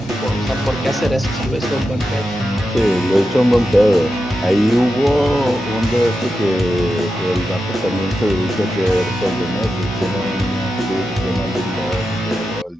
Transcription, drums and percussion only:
0.00 snare soft
0.09 snare loud
0.09 crash medium
0.28 kick loud
0.28 crash medium
0.47 kick loud
0.47 crash medium
0.58 snare soft
0.66 kick loud
0.66 crash medium
0.85 snare loud
0.85 crash medium
1.05 kick loud
1.05 crash medium
1.24 kick loud
1.24 crash medium
1.43 kick medium
1.43 crash medium
1.54 snare soft
1.62 snare loud
1.62 crash medium
1.82 kick medium
1.82 crash medium
2.01 kick loud
2.01 crash medium
2.20 crash medium
2.40 high tom medium
2.58 kick medium
2.77 kick loud
2.77 crash loud
3.15 snare loud
3.15 open hi-hat medium
3.53 kick loud
3.53 open hi-hat medium
3.73 kick medium
3.92 snare loud
3.92 open hi-hat medium
4.31 kick loud
4.31 open hi-hat medium
4.69 snare loud
4.69 open hi-hat medium
5.07 kick loud
5.07 open hi-hat medium
5.26 kick medium
5.37 snare soft
5.46 snare loud
5.46 open hi-hat medium
5.83 kick loud
5.83 crash loud
6.21 snare loud
6.21 open hi-hat medium
6.60 kick loud
6.60 open hi-hat medium
6.78 kick medium
6.89 snare soft
6.98 snare loud
6.98 open hi-hat medium
7.36 kick loud
7.36 open hi-hat medium
7.73 snare loud
7.73 open hi-hat medium
8.10 kick loud
8.10 open hi-hat medium
8.30 kick medium
8.48 snare loud
8.48 open hi-hat medium
8.86 kick loud
8.86 crash loud
9.26 snare loud
9.26 open hi-hat medium
9.63 kick loud
9.63 open hi-hat medium
9.83 kick medium
9.94 snare soft
10.01 snare loud
10.01 open hi-hat medium
10.39 kick loud
10.39 open hi-hat medium
10.78 snare loud
10.78 open hi-hat medium
11.16 kick loud
11.16 open hi-hat medium
11.36 kick medium
11.46 snare soft
11.54 snare loud
11.54 open hi-hat medium
11.92 kick loud
11.92 crash loud
12.30 snare loud
12.30 open hi-hat medium

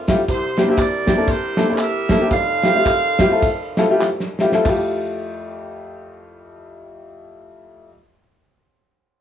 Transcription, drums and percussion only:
0.07 kick medium
0.07 snare loud
0.07 ride medium
0.07 tambourine medium
0.28 kick loud
0.28 ride medium
0.28 tambourine medium
0.57 snare loud
0.57 ride medium
0.57 tambourine medium
0.77 kick loud
0.77 clap loud
0.77 ride medium
0.77 tambourine loud
1.07 kick medium
1.07 snare loud
1.07 ride medium
1.07 tambourine medium
1.28 kick loud
1.28 ride medium
1.28 tambourine medium
1.57 snare loud
1.57 ride medium
1.57 tambourine medium
1.78 clap loud
1.78 ride medium
1.78 tambourine loud
2.09 kick loud
2.09 snare loud
2.09 ride medium
2.09 tambourine medium
2.31 kick loud
2.31 ride medium
2.31 tambourine medium
2.62 snare loud
2.62 ride medium
2.62 tambourine medium
2.85 kick medium
2.85 clap loud
2.85 ride medium
2.85 tambourine loud
3.19 kick medium
3.19 snare loud
3.19 ride medium
3.19 tambourine medium
3.42 kick loud
3.42 ride medium
3.42 tambourine medium
3.77 snare loud
3.77 ride medium
3.77 tambourine medium
4.01 snare medium
4.01 clap loud
4.01 tambourine medium
4.20 snare medium
4.39 snare medium
4.39 tambourine medium
4.52 snare loud
4.65 kick loud
4.65 clap medium
4.65 crash medium

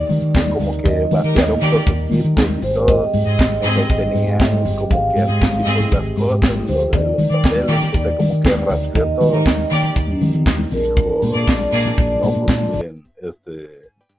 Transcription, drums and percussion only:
0.09 open hi-hat medium
0.09 muted conga soft
0.09 high conga medium
0.22 closed hi-hat soft
0.34 kick loud
0.34 snare medium
0.34 clap medium
0.34 closed hi-hat medium
0.34 high conga medium
0.47 high conga medium
0.60 open hi-hat medium
0.60 muted conga soft
0.60 low conga medium
0.73 closed hi-hat soft
0.84 kick loud
0.84 closed hi-hat medium
0.84 muted conga soft
0.84 low conga medium
1.11 open hi-hat medium
1.11 high conga medium
1.24 closed hi-hat soft
1.36 kick loud
1.36 snare loud
1.36 clap medium
1.36 closed hi-hat medium
1.36 muted conga soft
1.47 high conga medium
1.61 open hi-hat medium
1.74 snare soft
1.74 closed hi-hat medium
1.74 low conga medium
1.86 kick loud
1.86 closed hi-hat medium
1.86 muted conga soft
2.11 open hi-hat medium
2.11 muted conga soft
2.11 high conga medium
2.24 closed hi-hat soft
2.37 kick loud
2.37 snare loud
2.37 clap medium
2.37 closed hi-hat medium
2.37 muted conga soft
2.37 high conga medium
2.49 high conga medium
2.62 open hi-hat medium
2.62 low conga medium
2.75 closed hi-hat soft
2.88 kick loud
2.88 closed hi-hat medium
2.88 muted conga soft
2.88 low conga medium
3.14 open hi-hat medium
3.14 muted conga soft
3.14 high conga medium
3.27 closed hi-hat soft
3.39 kick loud
3.39 snare loud
3.39 clap medium
3.39 closed hi-hat medium
3.50 high conga medium
3.64 open hi-hat medium
3.64 muted conga soft
3.77 snare soft
3.77 closed hi-hat soft
3.77 low conga medium
3.90 kick loud
3.90 closed hi-hat medium
4.15 open hi-hat medium
4.15 high conga medium
4.27 closed hi-hat soft
4.39 kick loud
4.39 snare loud
4.39 clap medium
4.39 closed hi-hat medium
4.39 muted conga soft
4.39 high conga medium
4.53 high conga medium
4.65 open hi-hat medium
4.65 low conga medium
4.78 closed hi-hat soft
4.91 kick loud
4.91 closed hi-hat medium
4.91 muted conga soft
4.91 low conga medium
5.16 open hi-hat medium
5.16 muted conga soft
5.16 high conga medium
5.29 closed hi-hat soft
5.41 kick loud
5.41 snare loud
5.41 clap medium
5.41 closed hi-hat medium
5.41 muted conga soft
5.53 high conga medium
5.67 open hi-hat medium
5.67 high conga soft
5.80 closed hi-hat soft
5.80 low conga medium
5.92 kick loud
5.92 closed hi-hat medium
5.92 muted conga soft
6.17 open hi-hat medium
6.17 high conga medium
6.29 closed hi-hat soft
6.42 kick loud
6.42 snare loud
6.42 clap medium
6.42 closed hi-hat medium
6.42 high conga medium
6.55 high conga medium
6.67 open hi-hat medium
6.67 muted conga soft
6.67 low conga medium
6.80 closed hi-hat soft
6.93 kick loud
6.93 closed hi-hat medium
6.93 low conga medium
7.18 open hi-hat medium
7.18 high conga medium
7.31 closed hi-hat soft
7.44 kick loud
7.44 snare loud
7.44 clap medium
7.44 closed hi-hat medium
7.44 muted conga soft
7.55 high conga medium
7.69 open hi-hat medium
7.69 muted conga soft
7.82 snare soft
7.82 closed hi-hat soft
7.82 low conga medium
7.94 kick loud
7.94 closed hi-hat medium
8.20 open hi-hat medium
8.20 high conga medium
8.32 closed hi-hat soft
8.45 kick loud
8.45 snare loud
8.45 clap medium
8.45 closed hi-hat medium
8.45 high conga medium
8.57 high conga medium
8.70 open hi-hat medium
8.70 muted conga soft
8.70 low conga medium
8.83 closed hi-hat medium
8.95 kick loud
8.95 closed hi-hat medium
8.95 muted conga soft
8.95 low conga medium
9.21 open hi-hat medium
9.21 high conga medium
9.34 closed hi-hat soft
9.46 kick loud
9.46 snare loud
9.46 clap medium
9.46 closed hi-hat medium
9.56 high conga medium
9.70 open hi-hat medium
9.83 closed hi-hat medium
9.83 low conga medium
9.96 kick loud
9.96 closed hi-hat medium
10.21 open hi-hat medium
10.21 high conga medium
10.33 closed hi-hat soft
10.46 kick loud
10.46 snare loud
10.46 clap medium
10.46 closed hi-hat medium
10.46 muted conga soft
10.46 high conga medium
10.58 high conga medium
10.71 open hi-hat medium
10.71 muted conga soft
10.71 low conga medium
10.84 closed hi-hat soft
10.96 kick loud
10.96 closed hi-hat medium
10.96 muted conga soft
10.96 low conga medium
11.22 open hi-hat medium
11.22 high conga medium
11.35 closed hi-hat soft
11.48 kick loud
11.48 snare loud
11.48 clap medium
11.48 closed hi-hat medium
11.59 high conga medium
11.72 open hi-hat medium
11.72 muted conga soft
11.85 snare soft
11.85 closed hi-hat medium
11.85 low conga medium
11.98 kick loud
11.98 closed hi-hat medium
11.98 muted conga soft
12.23 open hi-hat medium
12.23 muted conga soft
12.23 high conga medium
12.35 closed hi-hat soft
12.48 kick loud
12.48 snare loud
12.48 clap medium
12.48 closed hi-hat medium
12.48 muted conga soft
12.48 high conga medium
12.61 high conga medium
12.73 open hi-hat medium
12.73 low conga medium

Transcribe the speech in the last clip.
o como que vaciaron prototipos y todo. Entonces tenían como que anticipos las cosas, lo de los papeles, o sea, como que rastreó todo y dijo, no, pues miren, este,